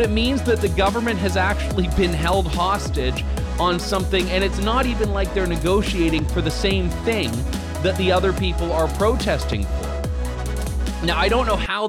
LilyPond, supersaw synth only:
\new Staff \with { instrumentName = "Supersaw synth" } { \time 4/4 \key cis \minor \tempo 4 = 144 <e' b' dis'' fis'' gis''>8 <e' b' dis'' fis'' b''>16 <e' b' dis'' fis'' gis''>4~ <e' b' dis'' fis'' gis''>16 <e' b' dis'' fis'' gis''>8 <e' b' dis'' fis'' b''>16 <e' b' dis'' fis'' gis''>8. <cis' gis' b' dis'' e''>8~ | <cis' gis' b' dis'' e''>8 <cis' gis' b' dis'' e''>16 <cis' gis' b' dis'' e''>4.~ <cis' gis' b' dis'' e''>16 <cis' gis' b' dis'' e''>8 <cis' gis' b' dis'' e''>8 <cis' gis' b' dis'' e''>16 r16 | <b b' cis'' dis'' gis''>8 <b b' cis'' dis'' b''>16 <b b' cis'' dis'' fis''>4~ <b b' cis'' dis'' fis''>16 <b b' cis'' dis'' gis''>8 <b b' cis'' dis'' b''>16 <b b' cis'' dis'' gis''>8. <a e' b' cis'' dis'' gis''>8~ | <a e' b' cis'' dis'' gis''>8 <a e' b' cis'' dis'' a''>16 <a e' b' cis'' dis'' gis''>4.~ <a e' b' cis'' dis'' gis''>16 <a e' b' cis'' dis'' a''>8 <a e' b' cis'' dis'' fis''>8 <a e' b' cis'' dis'' fis''>16 r16 |
<e' b' dis'' fis'' gis''>8 <e' b' dis'' fis'' b''>16 <e' b' dis'' fis'' gis''>4~ <e' b' dis'' fis'' gis''>16 <e' b' dis'' fis'' gis''>8 <e' b' dis'' fis'' b''>16 <e' b' dis'' fis'' gis''>8. <cis' gis' b' dis'' e''>8~ | <cis' gis' b' dis'' e''>8 <cis' gis' b' dis'' e''>16 <cis' gis' b' dis'' e''>4.~ <cis' gis' b' dis'' e''>16 <cis' gis' b' dis'' e''>8 <cis' gis' b' dis'' e''>8 <cis' gis' b' dis'' e''>16 r16 | <b b' cis'' dis'' gis''>8 <b b' cis'' dis'' b''>16 <b b' cis'' dis'' fis''>4~ <b b' cis'' dis'' fis''>16 <b b' cis'' dis'' gis''>8 <b b' cis'' dis'' b''>16 <b b' cis'' dis'' gis''>8. <a e' b' cis'' dis'' gis''>8 | }